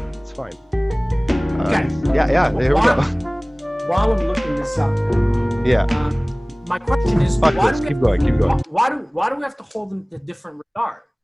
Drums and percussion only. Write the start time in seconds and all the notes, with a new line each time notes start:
0.13 closed hi-hat
0.35 closed hi-hat
0.51 closed hi-hat
0.72 kick, closed hi-hat
0.91 closed hi-hat
1.10 kick, closed hi-hat
1.29 finger snap, snare, closed hi-hat
1.49 closed hi-hat
1.66 closed hi-hat
1.90 closed hi-hat
2.05 kick, closed hi-hat
2.27 closed hi-hat
2.44 closed hi-hat
2.65 kick, closed hi-hat
2.82 finger snap, snare, closed hi-hat
3.04 closed hi-hat
3.21 closed hi-hat
3.42 closed hi-hat
3.59 closed hi-hat
3.80 closed hi-hat
3.97 kick, closed hi-hat
4.18 snare, closed hi-hat
4.35 finger snap, snare, closed hi-hat
4.57 closed hi-hat
4.73 closed hi-hat
4.97 closed hi-hat
5.12 kick, closed hi-hat
5.34 closed hi-hat
5.51 closed hi-hat
5.72 kick, closed hi-hat
5.89 finger snap, snare, closed hi-hat
6.11 closed hi-hat
6.28 closed hi-hat
6.50 closed hi-hat
6.67 closed hi-hat
6.87 kick, closed hi-hat
7.06 closed hi-hat
7.26 kick, closed hi-hat
7.44 finger snap, snare, closed hi-hat
7.64 closed hi-hat
7.81 closed hi-hat
8.04 kick, closed hi-hat
8.20 kick, closed hi-hat
8.42 closed hi-hat
8.59 closed hi-hat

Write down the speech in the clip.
It's fine. Uh, Okay. it's- yeah, yeah. Wh- There we while, go. While I'm looking this up, though, Yeah. um, my question is, Fuck why this. do we Keep have, going. Keep going. why, why do why do we have to hold them to different regard?